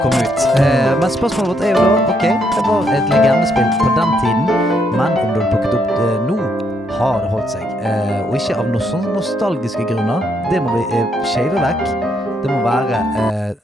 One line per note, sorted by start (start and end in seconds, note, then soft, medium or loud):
0.00 0.13 E3 medium
0.00 0.12 C5 medium
0.00 0.12 E5 medium
0.00 0.13 G5 medium
0.13 0.36 E4 medium
0.13 0.25 F5 medium
0.25 0.37 D5 medium
0.37 0.60 C3 medium
0.37 0.49 E5 loud
0.50 0.61 C5 medium
0.61 0.83 C4 soft
0.61 0.72 D5 medium
0.72 0.83 B4 medium
0.84 1.06 C3 medium
0.84 1.60 E4 medium
0.84 1.60 G4 medium
0.84 1.31 C5 medium
1.08 1.29 C4 medium
1.30 1.51 C3 medium
1.52 1.74 C4 medium
1.62 1.74 E5 medium
1.75 1.97 A2 medium
1.75 1.96 F4 medium
1.75 1.96 A4 medium
1.75 1.95 D5 loud
1.97 2.19 A3 medium
1.97 2.08 E5 medium
2.09 2.20 G5 medium
2.20 2.42 A2 medium
2.20 2.31 F5 loud
2.30 2.41 A5 medium
2.41 2.64 A3 medium
2.41 2.64 B5 loud
2.64 2.87 G2 medium
2.64 2.78 A5 medium
2.87 3.09 G3 medium
2.87 3.10 G5 loud
3.11 3.33 A2 medium
3.11 3.32 A4 medium
3.11 3.32 C5 medium
3.11 3.24 E5 loud
3.33 3.55 A3 medium
3.33 3.56 F5 loud
3.56 3.78 A2 medium
3.56 3.76 G5 loud
3.80 4.02 A3 medium
3.80 4.02 C6 loud
4.02 4.24 A2 medium
4.02 4.13 B5 loud
4.13 4.24 G5 medium
4.25 4.48 A3 medium
4.25 4.48 A5 loud
4.48 4.71 F3 medium
4.48 4.70 D4 medium
4.48 4.69 F4 medium
4.48 4.69 A4 loud
4.70 4.94 F4 medium
4.70 4.85 B4 medium
4.94 5.17 F#3 medium
4.94 5.06 C5 medium
5.05 5.18 E5 medium
5.16 5.40 F#4 medium
5.16 5.29 F#5 medium
5.29 5.41 D5 medium
5.40 5.64 G2 medium
5.40 5.53 E5 medium
5.52 5.65 C5 medium
5.64 5.89 G3 soft
5.64 5.77 D5 medium
5.75 5.89 E5 medium
5.88 6.24 C3 medium
5.88 6.29 C4 soft
5.88 6.29 E4 soft
5.88 6.36 G4 medium
5.88 6.38 D5 medium
6.37 6.73 G2 soft
6.37 7.09 E4 soft
6.37 7.09 G4 soft
6.37 7.12 C5 medium
6.89 7.24 C2 soft
6.89 7.13 D5 medium
7.13 7.38 E5 medium
7.38 7.61 C3 soft
7.38 7.59 D#5 medium
7.61 7.79 G3 soft
7.61 7.79 C4 soft
7.61 7.80 D#4 soft
7.61 7.76 F5 medium
7.85 8.03 G3 soft
7.85 8.03 C4 soft
7.85 8.03 D#4 soft
7.85 8.09 G5 medium
8.09 8.26 G3 soft
8.09 8.27 C4 soft
8.09 8.27 D#4 soft
8.09 8.32 F5 medium
8.32 8.49 G3 soft
8.32 8.50 C4 soft
8.32 8.50 D#4 soft
8.32 8.44 D#5 medium
8.45 8.56 D5 medium
8.56 8.74 G3 soft
8.56 8.74 C4 soft
8.56 8.74 D#4 soft
8.56 8.79 C5 medium
8.80 9.03 G#2 soft
8.80 8.94 D#5 medium
9.03 9.21 G#3 soft
9.03 9.21 C4 soft
9.03 9.21 D#4 soft
9.03 9.26 D5 medium
9.25 9.43 G#3 soft
9.25 9.43 C4 soft
9.25 9.44 D#4 soft
9.25 9.69 C5 medium
9.51 9.67 G#3 soft
9.51 9.68 C4 soft
9.51 9.68 D#4 soft
9.74 9.91 G#3 soft
9.74 9.91 C4 soft
9.74 9.92 D#4 soft
9.74 9.95 D#5 medium
9.97 10.14 G#3 soft
9.97 10.14 C4 soft
9.97 10.15 D#4 soft
9.97 10.20 G5 medium
10.21 10.43 F2 soft
10.21 10.44 F5 medium
10.44 10.61 G#3 soft
10.44 10.62 C4 soft
10.44 10.62 F4 soft
10.44 10.58 G#5 medium
10.68 10.84 G#3 soft
10.68 10.85 C4 soft
10.68 10.84 F4 soft
10.68 10.81 A#5 medium
10.91 11.07 G#3 soft
10.91 11.07 C4 soft
10.91 11.08 F4 soft
10.91 11.11 G#5 medium
11.13 11.29 G#3 soft
11.13 11.30 C4 soft
11.13 11.29 F4 soft
11.13 11.24 G5 medium
11.24 11.35 F5 medium
11.35 11.52 G#3 soft
11.35 11.52 C4 soft
11.35 11.52 F4 soft
11.35 11.55 D#5 medium
11.57 11.80 D#2 medium
11.57 11.80 G5 medium
11.79 11.96 G3 soft
11.79 11.97 C4 soft
11.79 11.97 G4 soft
11.79 12.00 F5 medium
12.02 12.19 G3 soft
12.02 12.20 C4 soft
12.02 12.20 G4 soft
12.02 12.30 D#5 medium
12.25 12.42 G3 soft
12.25 12.42 C4 soft
12.25 12.43 G4 soft
12.48 12.65 G3 soft
12.48 12.66 C4 soft
12.48 12.65 G4 soft
12.48 12.69 F5 medium
12.71 12.88 G3 soft
12.71 12.88 C4 soft
12.71 12.88 G4 soft
12.71 12.92 G5 medium
12.94 13.17 D2 medium
12.94 13.15 A5 medium
13.17 13.30 G3 soft
13.17 13.30 D4 soft
13.17 13.30 F4 soft
13.17 13.30 B5 medium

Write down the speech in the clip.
kom ut. Eh, men spørsmålet vårt er jo da Ok, det var et legendespill på den tiden, men om du hadde plukket opp det nå, har det holdt seg? Eh, og ikke av noen sånne nostalgiske grunner. Det må vi eh, shave vekk. Det må være eh,